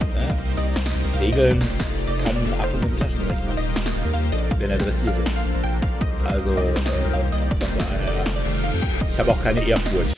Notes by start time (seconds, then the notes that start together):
Already playing: A4 C5
0.01 C2 C3 A#3 C4 D#4 G4 C5 D#5, kick, closed hi-hat
0.11 A#4
0.20 C2 A#3 C4 D#4 G4 A#4 C5, closed hi-hat
0.30 C2 A#3 C4 D#4 G4 A#4 D#5 F5, kick, closed hi-hat
0.38 C2 A#3 C4 D#4 G4 C5, closed hi-hat
0.48 C5
0.57 C2 A#3 C4 D#4 G4 D5 D#5, closed hi-hat
0.67 A#4
0.76 C2 A#3 C4 D#4 G4 C5, snare, closed hi-hat
0.86 A#4 D#5, snare
0.95 C2 A#3 C4 D#4 G4 D#5, closed hi-hat
1.05 C2 A#3 C4 D#4 G4 A#4 C5, closed hi-hat
1.13 C2 A#3 C4 D#4 G4 C5 F5, closed hi-hat
1.23 A#4
1.32 C2 A#3 C4 D#4 G4 C5 D5 D#5, closed hi-hat, open hi-hat
1.38 A#4, closed hi-hat
1.51 F1 G3 A3 D4 D#4 F4 G4 D5, kick, closed hi-hat
1.61 C5, snare
1.70 F1 A3 D#4 F4 G4 C5, closed hi-hat
1.80 F1 A3 D#4 F4 G4 A4 D#5 F5, kick, snare, closed hi-hat
1.89 F1 A3 D#4 F4 G4 C5 D5, closed hi-hat
1.99 A4
2.07 F1 A3 D#4 F4 G4 D5 D#5, closed hi-hat
2.17 C5
2.26 F1 A3 D#4 F4 G4 D5, snare, closed hi-hat
2.36 A4 D5
2.45 F1 A3 D#4 F4 G4 F5, closed hi-hat
2.55 G4, closed hi-hat
2.64 C5 D#5, closed hi-hat
2.73 F1 A3 D#4 F4 G4 A4 C5
2.82 F2 A3 D#4 F4 G4 A#4 D#5, kick, closed hi-hat, open hi-hat
2.89 F1 A3 D#4 F4 G4 C5 D#5, closed hi-hat
3.01 D#1 C3 A#3 D#4 F4 G4 C5 D#5, kick, closed hi-hat
3.11 C5
3.20 D#1 A#3 D#4 F4 G4 A#4, closed hi-hat
3.30 D#1 A#3 D#4 F4 G4 A#4 F5, kick, closed hi-hat
3.38 D#1 A#3 D#4 F4 G4 C5, closed hi-hat
3.48 A#4
3.57 D#1 A#3 D#4 F4 G4 D#5, closed hi-hat
3.67 C5
3.76 D#1 A#3 D#4 F4 G4 C5, snare, closed hi-hat
3.86 A#4 D#5, snare
3.95 D#1 A#3 D#4 F4 G4 C5 F5, closed hi-hat
4.05 D#2 A#3 D#4 F4 G4 A#4, closed hi-hat
4.13 D#2 A#3 D#4 F4 G4 C5 F5, closed hi-hat
4.23 C5
4.32 A#1 A#3 D4 F4 A4 D5 D#5, closed hi-hat, open hi-hat
4.38 A#4, closed hi-hat
4.51 A#1 A#3 D4 F4 A4 C5 F5, kick, closed hi-hat
4.61 A#4
4.70 A#1 A#3 D4 F4 A4 C5, closed hi-hat
4.80 A#1 A#3 D4 F4 A4 C5 F5 G5, kick, snare, closed hi-hat
4.88 A#1 A#3 D4 F4 A4 C5, closed hi-hat
4.98 A#4
5.07 A#1 A#3 D4 F4 A4 C5 D5 F5, closed hi-hat
5.17 A#4
5.26 A#1 A#3 D4 F4 A4 C5, snare, closed hi-hat
5.36 C5 F5
5.45 A#1 A#3 D4 F4 A4 F5, closed hi-hat
5.55 A#1 A#3 D4 F4 A4 A#4 C5, closed hi-hat
5.63 A#1 A#3 D4 F4 A4 C5 G5, closed hi-hat
5.73 A#4
5.82 A#1 A#3 D4 F4 A4 D5 F5, kick, closed hi-hat, open hi-hat
5.88 C5, closed hi-hat
6.01 C2 C3 D#3 A#3 C4 D#4 G4 C5 D#5, kick, closed hi-hat
6.11 A#4
6.20 C2 A#3 C4 D#4 G4 A#4 C5, closed hi-hat
6.30 C2 A#3 C4 D#4 G4 A#4 D#5 F5, kick, closed hi-hat
6.38 C2 A#3 C4 D#4 G4 C5, closed hi-hat
6.48 C5
6.57 C2 A#3 C4 D#4 G4 D5 D#5, closed hi-hat
6.67 A#4
6.76 C2 A#3 C4 D#4 G4 C5, snare, closed hi-hat
6.86 A#4 D#5, snare
6.95 C2 A#3 C4 D#4 G4 D#5, closed hi-hat
7.05 C2 A#3 C4 D#4 G4 A#4 C5, closed hi-hat
7.13 C2 A#3 C4 D#4 G4 C5 F5, closed hi-hat
7.23 A#4
7.32 C2 A#3 C4 D#4 G4 C5 D5 D#5, closed hi-hat, open hi-hat
7.38 A#4, closed hi-hat
7.51 F1 D3 G3 A3 D#4 F4 G4 D5, kick, closed hi-hat
7.61 C5, snare
7.70 F1 A3 D#4 F4 G4 C5, closed hi-hat
7.80 F1 A3 D#4 F4 G4 D#5 F5, kick, snare, closed hi-hat
7.88 F1 A3 D#4 F4 G4 C5 D5, closed hi-hat
7.98 A4
8.07 F1 A3 D#4 F4 G4 D5 D#5, closed hi-hat
8.17 C5
8.26 F1 A3 D#4 F4 G4 D5, snare, closed hi-hat, reverse cymbal
8.36 A4 D5
8.45 F1 A3 D#4 F4 G4 D5 F5, closed hi-hat
8.55 A4, closed hi-hat
8.63 A4 F5, closed hi-hat
8.73 F2 A3 D#4 F4 G4 C5
8.82 F2 A3 D#4 F4 G4 D#5 G5, kick, closed hi-hat, open hi-hat
8.88 F1 A3 D#4 F4 G4 D5 D#5, closed hi-hat
9.01 D#1 C3 A#3 D#4 F4 G4 C5 D#5, kick, closed hi-hat, crash
9.11 C5
9.20 D#1 A#3 D#4 F4 G4 A#4, closed hi-hat
9.30 D#1 A#3 D#4 F4 G4 A#4 F5, kick, closed hi-hat
9.38 D#1 A#3 D#4 F4 G4 C5, closed hi-hat
9.48 A#4
9.57 D#1 A#3 D#4 F4 G4 D#5, closed hi-hat
9.67 C5
9.76 D#1 A#3 D#4 F4 G4 C5, snare, closed hi-hat
9.86 A#4 D#5, snare
9.95 D#1 A#3 D#4 F4 G4 C5 F5, closed hi-hat
10.05 D#2 A#3 D#4 F4 G4 A#4, closed hi-hat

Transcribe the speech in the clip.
Ne? Regeln kann ein Affe mit dem Taschenrechner, wenn er dressiert ist. Also äh, von daher, ich habe auch keine Ehrfurcht